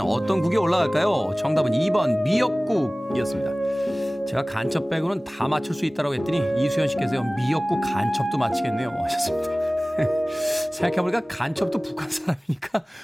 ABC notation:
X:1
M:4/4
L:1/16
Q:1/4=78
K:Dblyd
V:1 name="Soft synth lead"
c6 e8 d2- | d12- d2 z2 | d4 f g a6 f4 | e12 z4 |]
V:2 name="Felt piano"
[A,_C=CEA]4 [A,CEA]4 [A,CEF]4 [C,A,EA]4 | [A,DFA]4 [A,DFA]4 [A,DFA]4 [A,DFA]4 | [A,DFA]4 [G,CDF]4 [G,CDF]4 [CDFB]4 | [EFGB]4 [EFGB]4 [EFGB]4 [EFGd]4 |]
V:3 name="Felt piano" clef=bass
[A,,,A,,]16 | [D,,D,]16 | [D,,D,]16 | [E,,E,]16 |]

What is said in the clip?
어떤 국이 올라갈까요? 정답은 2번 미역국이었습니다. 제가 간첩 빼고는 다 맞출 수 있다고 했더니 이수연 씨께서요. 미역국 간첩도 맞히겠네요. 하셨습니다. 생각해보니까 간첩도 북한 사람이니까